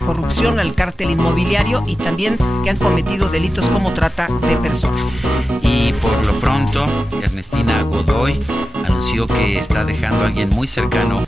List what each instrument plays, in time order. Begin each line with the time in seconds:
Already playing: fingered electric bass B1, clav B2
0.22 fingered electric bass C#2, clav C#3, tonewheel organ C#3 G#3, cabasa
0.37 fingered electric bass D#2, clav D#3, clean electric guitar B3 E4 G#4 C#5, tonewheel organ B3 C#4 E4, closed hi-hat, cabasa
0.63 tonewheel organ C#3 G#3, clean electric guitar B3 E4 G#4 C#5, closed hi-hat, cabasa
0.78 kick, closed hi-hat, cabasa
1.03 fingered electric bass C#2, clav C#3, tonewheel organ C#3 G#3, cabasa
1.18 fingered electric bass B1, clav B2, clean electric guitar B3 E4 G#4 C#5, tonewheel organ B3 C#4 E4, closed hi-hat, cabasa
1.44 tonewheel organ C#3 G#3, clean electric guitar B3 E4 G#4 C#5, closed hi-hat, cabasa
1.59 fingered electric bass G#1, clav G#2, kick, cross-stick, closed hi-hat, cabasa
1.85 tonewheel organ C#3 G#3, cabasa
1.99 tonewheel organ B3 C#4 E4, clean electric guitar B3 E4 G#4 C#5, open hi-hat, cabasa
2.25 tonewheel organ C#3 G#3, clean electric guitar B3 E4 G#4 C#5, closed hi-hat, cabasa
2.40 fingered electric bass B1, clav B2, kick, closed hi-hat, cabasa
2.66 tonewheel organ B2 F#3, cabasa
2.80 fingered electric bass B1, clav B2, tonewheel organ A#3 B3 D#4, clean electric guitar B3 F#4 A#4 D#5, closed hi-hat, cabasa
3.06 tonewheel organ B2 F#3, clean electric guitar B3 F#4 A#4 D#5, closed hi-hat, cabasa
3.21 fingered electric bass D#2, clav D#3, kick, cross-stick, closed hi-hat, cabasa
3.47 tonewheel organ B2 F#3, cabasa
3.61 fingered electric bass A#1, clav A#2, tonewheel organ A#3 B3 D#4, clean electric guitar B3 F#4 A#4 D#5, closed hi-hat, cabasa
3.87 tonewheel organ B2 F#3, clean electric guitar B3 F#4 A#4 D#5, closed hi-hat, cabasa
4.02 kick, closed hi-hat, cabasa
4.28 fingered electric bass B1, tonewheel organ B2 F#3, clav B2, cabasa
4.42 fingered electric bass A#1, clav A#2, tonewheel organ A#3 B3 D#4, clean electric guitar B3 F#4 A#4 D#5, closed hi-hat, cabasa
4.68 tonewheel organ B2 F#3, clean electric guitar B3 F#4 A#4 D#5, closed hi-hat, cabasa
4.83 fingered electric bass B1, clav B2, kick, cross-stick, closed hi-hat, cabasa
5.09 tonewheel organ B2 F#3, cabasa
5.23 fingered electric bass C2, clav C3, tonewheel organ A#3 B3 D#4, clean electric guitar B3 F#4 A#4 D#5, closed hi-hat, cabasa
5.49 tonewheel organ B2 F#3, clean electric guitar B3 F#4 A#4 D#5, closed hi-hat, cabasa
5.64 fingered electric bass C#2, clav C#3, kick, closed hi-hat, cabasa
5.90 tonewheel organ C#3 G#3, cabasa
6.05 fingered electric bass C#2, clav C#3, tonewheel organ B3 C#4 E4, clean electric guitar B3 E4 G#4 C#5, closed hi-hat, cabasa
6.31 tonewheel organ C#3 G#3, clean electric guitar B3 E4 G#4 C#5, closed hi-hat, cabasa
6.45 fingered electric bass G#1, clav G#2, kick, cross-stick, closed hi-hat, cabasa
6.71 tonewheel organ C#3 G#3, cabasa
6.86 tonewheel organ B3 C#4 E4, clean electric guitar B3 E4 G#4 C#5, closed hi-hat, cabasa
7.12 tonewheel organ C#3 G#3, clean electric guitar B3 E4 G#4 C#5, closed hi-hat, cabasa
7.27 kick, closed hi-hat, cabasa
7.53 fingered electric bass C#2, clav C#3, tonewheel organ C#3 G#3, cabasa
7.67 fingered electric bass D#2, clav D#3, clean electric guitar B3 E4 G#4 C#5, tonewheel organ B3 C#4 E4, closed hi-hat, cabasa
7.93 tonewheel organ C#3 G#3, clean electric guitar B3 E4 G#4 C#5, closed hi-hat, cabasa
8.08 fingered electric bass C#2, clav C#3, kick, cross-stick, closed hi-hat, cabasa
8.34 tonewheel organ C#3 G#3, cabasa
8.48 tonewheel organ B3 C#4 E4, clean electric guitar B3 E4 G#4 C#5, closed hi-hat, cabasa
8.74 tonewheel organ C#3 G#3, clean electric guitar B3 E4 G#4 C#5, closed hi-hat, cabasa
8.89 fingered electric bass B1, clav B2, kick, closed hi-hat, cabasa
9.15 tonewheel organ B2 F#3, cabasa
9.29 fingered electric bass B1, clav B2, tonewheel organ A#3 B3 D#4, clean electric guitar D#4 F#4 A#4 D#5, closed hi-hat, cabasa
9.55 tonewheel organ B2 F#3, clean electric guitar D#4 F#4 A#4 D#5, closed hi-hat, cabasa
9.70 fingered electric bass D#2, clav D#3, kick, cross-stick, closed hi-hat, cabasa
9.96 tonewheel organ B2 F#3, cabasa
10.11 fingered electric bass A#1, clav A#2, tonewheel organ A#3 B3 D#4, clean electric guitar D#4 F#4 A#4 D#5, closed hi-hat, cabasa
10.36 tonewheel organ B2 F#3, clean electric guitar D#4 F#4 A#4 D#5, closed hi-hat, cabasa
10.51 kick, closed hi-hat, cabasa
10.77 fingered electric bass B1, tonewheel organ B2 F#3, clav B2, cabasa
10.92 fingered electric bass A#1, clav A#2, tonewheel organ A#3 B3 D#4, clean electric guitar D#4 F#4 A#4 D#5, closed hi-hat, cabasa
11.17 tonewheel organ B2 F#3, clean electric guitar D#4 F#4 A#4 D#5, closed hi-hat, cabasa